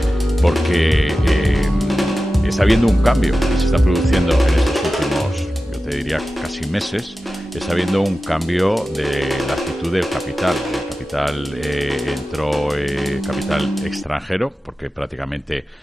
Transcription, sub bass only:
0, 0, Header, 1, 2, 480
1, 0, Start_track
1, 0, Tempo, 357143
1, 1232, Time_signature, 4, 2, 24, 8
1, 18855, End_track
2, 0, Start_track
2, 0, Title_t, "Sub bass"
2, 0, Program_c, 0, 38
2, 31, Note_on_c, 0, 32, 83
2, 512, Note_on_c, 0, 39, 94
2, 532, Note_off_c, 0, 32, 0
2, 1213, Note_off_c, 0, 39, 0
2, 1234, Note_on_c, 0, 28, 103
2, 1342, Note_off_c, 0, 28, 0
2, 1713, Note_on_c, 0, 35, 96
2, 1822, Note_off_c, 0, 35, 0
2, 1953, Note_on_c, 0, 28, 82
2, 2413, Note_off_c, 0, 28, 0
2, 3152, Note_on_c, 0, 33, 101
2, 3261, Note_off_c, 0, 33, 0
2, 3636, Note_on_c, 0, 28, 95
2, 3743, Note_off_c, 0, 28, 0
2, 3875, Note_on_c, 0, 33, 84
2, 4354, Note_on_c, 0, 28, 94
2, 4374, Note_off_c, 0, 33, 0
2, 5054, Note_off_c, 0, 28, 0
2, 5073, Note_on_c, 0, 35, 102
2, 5182, Note_off_c, 0, 35, 0
2, 5553, Note_on_c, 0, 30, 100
2, 5662, Note_off_c, 0, 30, 0
2, 5793, Note_on_c, 0, 35, 82
2, 6253, Note_off_c, 0, 35, 0
2, 18855, End_track
0, 0, End_of_file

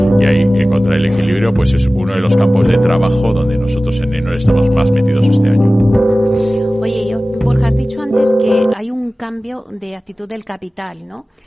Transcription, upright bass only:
0, 0, Header, 1, 2, 480
1, 0, Start_track
1, 0, Key_signature, 0, "minor"
1, 0, Tempo, 731707
1, 57, Time_signature, 4, 2, 24, 8
1, 5730, End_track
2, 0, Start_track
2, 0, Title_t, "Upright bass"
2, 0, Program_c, 0, 32
2, 61, Note_on_c, 0, 33, 93
2, 993, Note_off_c, 0, 33, 0
2, 1019, Note_on_c, 0, 36, 85
2, 1240, Note_off_c, 0, 36, 0
2, 1742, Note_on_c, 0, 35, 93
2, 2913, Note_off_c, 0, 35, 0
2, 2938, Note_on_c, 0, 33, 99
2, 3160, Note_off_c, 0, 33, 0
2, 3802, Note_on_c, 0, 31, 75
2, 3890, Note_off_c, 0, 31, 0
2, 3897, Note_on_c, 0, 33, 91
2, 4831, Note_off_c, 0, 33, 0
2, 4860, Note_on_c, 0, 36, 99
2, 5080, Note_off_c, 0, 36, 0
2, 5730, End_track
0, 0, End_of_file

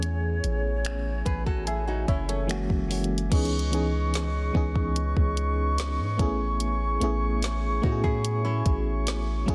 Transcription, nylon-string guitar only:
0, 0, Header, 1, 2, 480
1, 0, Start_track
1, 0, Tempo, 821918
1, 16, Time_signature, 4, 2, 24, 8
1, 5575, End_track
2, 0, Start_track
2, 0, Title_t, "Nylon-string guitar"
2, 0, Program_c, 0, 24
2, 733, Note_on_c, 0, 71, 76
2, 736, Note_on_c, 0, 68, 62
2, 848, Note_off_c, 0, 71, 0
2, 850, Note_off_c, 0, 68, 0
2, 855, Note_on_c, 0, 69, 81
2, 858, Note_on_c, 0, 66, 72
2, 969, Note_off_c, 0, 69, 0
2, 971, Note_off_c, 0, 66, 0
2, 973, Note_on_c, 0, 68, 87
2, 977, Note_on_c, 0, 64, 72
2, 1089, Note_off_c, 0, 68, 0
2, 1091, Note_off_c, 0, 64, 0
2, 1095, Note_on_c, 0, 66, 81
2, 1099, Note_on_c, 0, 63, 73
2, 1210, Note_off_c, 0, 66, 0
2, 1212, Note_off_c, 0, 63, 0
2, 1215, Note_on_c, 0, 64, 86
2, 1219, Note_on_c, 0, 61, 72
2, 1328, Note_off_c, 0, 61, 0
2, 1330, Note_off_c, 0, 64, 0
2, 1335, Note_on_c, 0, 61, 78
2, 1338, Note_on_c, 0, 57, 63
2, 1563, Note_off_c, 0, 61, 0
2, 1565, Note_off_c, 0, 57, 0
2, 4574, Note_on_c, 0, 66, 81
2, 4577, Note_on_c, 0, 63, 67
2, 4689, Note_off_c, 0, 66, 0
2, 4691, Note_off_c, 0, 63, 0
2, 4693, Note_on_c, 0, 68, 82
2, 4696, Note_on_c, 0, 64, 72
2, 4923, Note_off_c, 0, 68, 0
2, 4924, Note_off_c, 0, 64, 0
2, 4933, Note_on_c, 0, 64, 76
2, 4936, Note_on_c, 0, 61, 66
2, 5511, Note_off_c, 0, 64, 0
2, 5513, Note_off_c, 0, 61, 0
2, 5575, End_track
0, 0, End_of_file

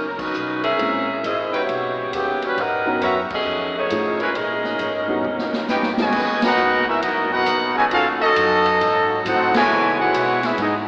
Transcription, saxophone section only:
0, 0, Header, 1, 2, 480
1, 0, Start_track
1, 0, Key_signature, 5, "minor"
1, 0, Tempo, 445104
1, 848, Time_signature, 4, 2, 24, 8
1, 11725, End_track
2, 0, Start_track
2, 0, Title_t, "Saxophone section"
2, 0, Program_c, 0, 65
2, 94, Note_on_c, 0, 70, 61
2, 198, Note_off_c, 0, 70, 0
2, 199, Note_on_c, 0, 54, 68
2, 203, Note_on_c, 0, 63, 78
2, 207, Note_on_c, 0, 61, 81
2, 210, Note_on_c, 0, 71, 90
2, 669, Note_off_c, 0, 61, 0
2, 682, Note_off_c, 0, 54, 0
2, 682, Note_on_c, 0, 61, 87
2, 684, Note_off_c, 0, 63, 0
2, 685, Note_on_c, 0, 68, 85
2, 686, Note_on_c, 0, 70, 86
2, 688, Note_off_c, 0, 71, 0
2, 688, Note_on_c, 0, 76, 110
2, 1285, Note_off_c, 0, 61, 0
2, 1287, Note_off_c, 0, 68, 0
2, 1287, Note_off_c, 0, 70, 0
2, 1288, Note_off_c, 0, 76, 0
2, 1343, Note_on_c, 0, 60, 74
2, 1347, Note_on_c, 0, 75, 96
2, 1349, Note_on_c, 0, 68, 77
2, 1353, Note_on_c, 0, 64, 87
2, 1631, Note_off_c, 0, 60, 0
2, 1634, Note_off_c, 0, 75, 0
2, 1635, Note_off_c, 0, 68, 0
2, 1637, Note_off_c, 0, 64, 0
2, 1664, Note_on_c, 0, 66, 83
2, 1671, Note_on_c, 0, 59, 84
2, 1674, Note_on_c, 0, 67, 80
2, 1675, Note_on_c, 0, 73, 97
2, 2301, Note_off_c, 0, 66, 0
2, 2301, Note_off_c, 0, 67, 0
2, 2304, Note_off_c, 0, 59, 0
2, 2306, Note_off_c, 0, 73, 0
2, 2314, Note_on_c, 0, 67, 91
2, 2315, Note_on_c, 0, 49, 75
2, 2321, Note_on_c, 0, 54, 76
2, 2324, Note_on_c, 0, 59, 76
2, 2599, Note_off_c, 0, 49, 0
2, 2599, Note_off_c, 0, 67, 0
2, 2603, Note_off_c, 0, 54, 0
2, 2604, Note_off_c, 0, 59, 0
2, 2640, Note_on_c, 0, 55, 87
2, 2643, Note_on_c, 0, 66, 86
2, 2644, Note_on_c, 0, 61, 88
2, 2645, Note_on_c, 0, 71, 90
2, 2787, Note_off_c, 0, 71, 0
2, 2789, Note_off_c, 0, 55, 0
2, 2790, Note_off_c, 0, 66, 0
2, 2791, Note_off_c, 0, 61, 0
2, 2799, Note_on_c, 0, 78, 104
2, 2800, Note_on_c, 0, 71, 86
2, 2801, Note_on_c, 0, 63, 99
2, 2804, Note_on_c, 0, 70, 92
2, 3263, Note_off_c, 0, 70, 0
2, 3267, Note_off_c, 0, 78, 0
2, 3268, Note_off_c, 0, 71, 0
2, 3269, Note_off_c, 0, 63, 0
2, 3271, Note_on_c, 0, 61, 91
2, 3276, Note_on_c, 0, 70, 79
2, 3277, Note_on_c, 0, 66, 83
2, 3277, Note_on_c, 0, 76, 96
2, 3410, Note_off_c, 0, 61, 0
2, 3414, Note_off_c, 0, 70, 0
2, 3415, Note_off_c, 0, 66, 0
2, 3415, Note_off_c, 0, 76, 0
2, 3597, Note_on_c, 0, 61, 80
2, 3598, Note_on_c, 0, 69, 83
2, 3603, Note_on_c, 0, 75, 102
2, 3606, Note_on_c, 0, 68, 88
2, 4033, Note_off_c, 0, 61, 0
2, 4033, Note_off_c, 0, 69, 0
2, 4036, Note_off_c, 0, 75, 0
2, 4037, Note_off_c, 0, 68, 0
2, 4069, Note_on_c, 0, 57, 79
2, 4075, Note_on_c, 0, 63, 73
2, 4076, Note_on_c, 0, 73, 99
2, 4083, Note_on_c, 0, 68, 80
2, 4509, Note_off_c, 0, 57, 0
2, 4512, Note_off_c, 0, 63, 0
2, 4512, Note_off_c, 0, 73, 0
2, 4516, Note_off_c, 0, 68, 0
2, 4546, Note_on_c, 0, 71, 91
2, 4547, Note_on_c, 0, 56, 80
2, 4547, Note_on_c, 0, 61, 70
2, 4549, Note_on_c, 0, 65, 80
2, 4691, Note_off_c, 0, 61, 0
2, 4693, Note_off_c, 0, 56, 0
2, 4693, Note_off_c, 0, 71, 0
2, 4694, Note_off_c, 0, 65, 0
2, 4694, Note_on_c, 0, 70, 78
2, 4694, Note_on_c, 0, 75, 95
2, 4704, Note_on_c, 0, 61, 82
2, 4704, Note_on_c, 0, 68, 81
2, 5657, Note_off_c, 0, 70, 0
2, 5662, Note_off_c, 0, 68, 0
2, 6454, Note_off_c, 0, 75, 0
2, 6458, Note_off_c, 0, 61, 0
2, 11725, End_track
0, 0, End_of_file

